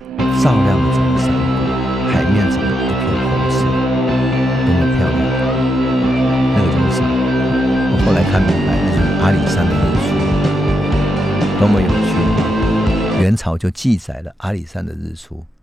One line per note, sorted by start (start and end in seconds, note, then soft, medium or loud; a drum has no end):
0.18 0.40 C2 loud
0.18 0.67 C3 medium
0.18 0.46 G3 loud
0.18 0.91 C4 medium
0.18 0.43 C4 loud
0.18 1.18 E4 medium
0.18 7.96 G4 medium
0.18 1.19 C5 loud
0.18 7.96 C5 medium
0.18 7.96 E5 medium
0.18 4.07 C6 loud
0.42 1.07 C2 medium
0.42 0.70 C4 medium
0.42 2.38 G4 medium
0.47 0.68 G3 medium
0.67 1.16 C3 medium
0.67 1.18 G3 medium
0.67 1.19 C4 medium
0.67 1.40 E4 medium
0.91 1.16 C4 medium
1.16 2.01 C2 medium
1.16 1.64 C3 loud
1.16 1.66 G3 loud
1.16 1.65 C4 medium
1.16 1.67 C4 loud
1.16 2.16 E4 medium
1.16 2.15 E5 medium
1.40 1.88 E4 medium
1.65 2.13 C3 medium
1.65 2.15 G3 medium
1.65 2.13 C4 medium
1.65 2.16 C4 medium
1.89 2.62 E4 medium
2.13 2.35 C2 medium
2.13 2.61 C3 medium
2.13 2.40 G3 loud
2.13 2.86 C4 medium
2.13 2.37 C4 loud
2.13 3.13 E4 loud
2.13 2.88 G5 loud
2.37 3.02 C2 medium
2.37 2.63 G3 medium
2.37 2.64 C4 medium
2.37 4.32 G4 medium
2.61 3.10 C3 medium
2.61 3.12 G3 medium
2.61 3.13 C4 medium
2.61 3.35 E4 medium
2.87 3.11 C4 medium
2.87 3.13 E5 loud
3.10 3.96 C2 medium
3.10 3.59 C3 loud
3.10 3.60 G3 loud
3.10 3.60 C4 medium
3.10 3.61 C4 loud
3.10 4.10 E4 medium
3.10 3.82 C5 medium
3.35 3.84 E4 medium
3.59 4.07 C3 medium
3.59 4.09 G3 medium
3.59 4.08 C4 medium
3.59 4.10 C4 loud
3.84 4.57 E4 medium
4.07 4.30 C2 loud
4.07 4.56 C3 medium
4.07 4.34 G3 medium
4.07 4.80 C4 medium
4.07 4.32 C4 loud
4.07 7.94 A#4 loud
4.07 4.84 A5 loud
4.11 5.07 E4 loud
4.32 4.97 C2 medium
4.32 4.57 G3 medium
4.32 4.59 C4 medium
4.32 6.28 G4 medium
4.56 5.04 C3 medium
4.56 5.06 G3 medium
4.56 5.07 C4 medium
4.56 5.29 E4 medium
4.82 5.05 C4 medium
4.82 5.06 G5 medium
5.05 5.91 C2 medium
5.05 5.52 C3 medium
5.05 5.55 G3 loud
5.05 5.54 C4 medium
5.05 5.55 C4 loud
5.05 6.03 E4 medium
5.05 5.43 G5 loud
5.30 5.78 E4 medium
5.44 6.06 E5 medium
5.53 6.02 C3 medium
5.53 6.04 G3 medium
5.53 6.03 C4 medium
5.53 6.05 C4 medium
5.80 6.52 E4 medium
6.03 6.25 C2 loud
6.03 6.51 C3 loud
6.03 6.30 G3 loud
6.03 6.76 C4 medium
6.03 6.26 C4 loud
6.03 7.01 E4 loud
6.03 6.78 D5 loud
6.27 6.92 C2 medium
6.27 6.53 G3 medium
6.27 6.53 C4 medium
6.27 8.23 G4 medium
6.52 6.99 C3 medium
6.52 7.01 G3 medium
6.52 7.02 C4 medium
6.52 7.25 E4 medium
6.77 6.99 C4 medium
6.77 7.28 C5 medium
7.00 7.86 C2 loud
7.00 7.48 C3 medium
7.00 7.50 G3 medium
7.00 7.48 C4 medium
7.00 7.51 C4 loud
7.00 7.99 E4 medium
7.26 7.73 E4 medium
7.26 8.02 G5 loud
7.49 7.97 C3 medium
7.49 8.00 G3 medium
7.49 7.98 C4 medium
7.49 7.99 C4 medium
7.74 7.99 E4 medium
7.98 8.20 G1 loud
7.98 8.47 G2 medium
7.98 8.25 D3 medium
7.98 8.72 G3 medium
7.98 8.23 G3 loud
7.98 8.98 A#3 loud
7.98 8.99 D4 loud
7.98 11.85 G4 medium
7.98 9.92 D5 medium
7.98 13.25 G5 loud
7.98 8.49 A5 loud
7.98 kick loud
7.98 crash loud
8.23 8.87 G1 medium
8.23 8.47 D3 soft
8.23 8.50 G3 medium
8.23 9.50 A4 medium
8.23 open hi-hat medium
8.36 kick medium
8.47 8.95 G2 medium
8.47 8.97 D3 medium
8.47 8.98 G3 medium
8.47 9.20 D4 medium
8.47 8.99 A#5 loud
8.47 snare loud
8.47 open hi-hat medium
8.72 9.94 G3 medium
8.72 kick medium
8.72 open hi-hat soft
8.96 9.82 G1 loud
8.96 9.44 G2 loud
8.96 9.45 D3 medium
8.96 9.47 G3 loud
8.96 9.45 A#3 medium
8.96 9.94 A#3 medium
8.96 9.94 D4 loud
8.96 9.71 G5 loud
8.96 kick loud
8.96 open hi-hat medium
9.21 9.70 D4 medium
9.21 open hi-hat medium
9.45 9.93 G2 medium
9.45 9.94 D3 medium
9.45 9.95 G3 loud
9.45 10.68 A#3 medium
9.45 snare loud
9.45 open hi-hat medium
9.70 10.42 D4 medium
9.70 9.96 E5 loud
9.70 open hi-hat medium
9.83 kick medium
9.93 10.16 G1 loud
9.93 10.42 G2 loud
9.93 10.20 D3 loud
9.93 10.67 G3 medium
9.93 10.17 G3 medium
9.93 10.91 A#3 loud
9.93 10.91 D4 loud
9.93 11.87 C5 medium
9.93 11.62 D5 loud
9.93 kick loud
9.93 open hi-hat medium
10.18 10.82 G1 medium
10.18 10.43 D3 medium
10.18 10.44 G3 medium
10.18 11.45 A4 medium
10.18 open hi-hat medium
10.31 kick medium
10.31 snare soft
10.43 10.90 G2 medium
10.43 10.92 D3 medium
10.43 10.93 G3 medium
10.43 11.16 D4 medium
10.43 snare loud
10.43 open hi-hat medium
10.68 11.90 G3 medium
10.68 kick medium
10.68 open hi-hat medium
10.91 11.77 G1 loud
10.91 11.39 G2 loud
10.91 11.41 D3 loud
10.91 11.42 G3 loud
10.91 11.40 A#3 medium
10.91 11.88 A#3 medium
10.91 11.89 D4 medium
10.91 kick loud
10.91 open hi-hat medium
11.16 11.63 D4 medium
11.16 open hi-hat medium
11.40 11.88 G2 medium
11.40 11.88 D3 medium
11.40 11.89 G3 medium
11.40 11.89 A#3 medium
11.40 snare loud
11.40 open hi-hat medium
11.65 11.89 D4 medium
11.65 open hi-hat medium
11.77 kick medium
11.89 12.11 A1 loud
11.89 12.37 A2 medium
11.89 12.16 E3 loud
11.89 12.13 A3 loud
11.89 12.60 C4 medium
11.89 12.88 C4 loud
11.89 13.25 E4 medium
11.89 12.88 E4 loud
11.89 13.25 A4 medium
11.89 13.25 C5 medium
11.89 12.85 C5 loud
11.89 kick loud
11.89 open hi-hat medium
12.13 12.78 A1 medium
12.13 12.39 E3 medium
12.13 12.40 A3 medium
12.13 13.25 A4 medium
12.13 open hi-hat medium
12.26 kick medium
12.26 snare soft
12.37 12.86 A2 medium
12.37 12.88 E3 medium
12.37 12.88 A3 medium
12.37 13.11 E4 medium
12.37 snare loud
12.37 open hi-hat medium
12.62 12.86 C4 medium
12.62 kick medium
12.62 open hi-hat medium
12.86 13.25 A1 loud
12.86 13.25 A2 medium
12.86 13.25 E3 loud
12.86 13.25 C4 medium
12.86 13.25 C4 loud
12.86 13.25 E4 medium
12.86 13.10 E5 loud
12.86 kick loud
12.86 open hi-hat medium
12.90 13.25 A3 loud
13.10 13.25 E4 medium
13.10 13.25 D5 loud
13.10 open hi-hat medium